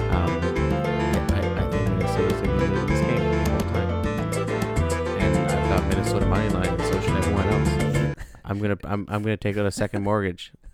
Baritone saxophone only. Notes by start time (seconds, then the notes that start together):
0.28 E3
0.42 F3
0.55 E3
1.00 E3
1.73 D3
2.16 D3
2.61 E3
2.76 F3
2.90 E3
3.33 E3
4.05 D3
4.48 D3
4.92 E3
5.06 F3
5.21 E3
5.65 E3
6.35 D3
6.79 D3
7.22 E3
7.36 F3
7.52 E3
7.95 E3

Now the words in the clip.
Um, I, I, I think Minnesota's gonna be leading this game the whole time. Okay. and I've got Minnesota money line, and so should everyone else. I'm gonna I'm, I'm gonna take out a second mortgage